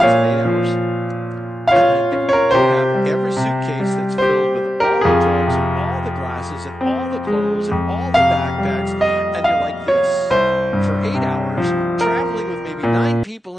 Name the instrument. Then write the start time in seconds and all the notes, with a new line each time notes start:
grand piano
0.00 A#2 C#5 F5
0.45 F3
1.68 F4 F5
1.72 C#5
2.12 C#4
2.29 C#5
2.33 A#4
2.51 C3 C5
2.55 G4
2.95 G3
3.37 C3
3.80 G3
4.18 G4 C5
4.80 G4 A#4
5.01 F2 F4 G#4
5.47 C3
6.81 C4
7.27 G#3
7.71 F2
8.14 C3 F5
8.58 G3
9.01 D#5
9.44 F5
9.88 C#5
10.31 C2 C5
10.73 G2
11.15 C3
11.57 F3
12.01 A#4
12.83 A#2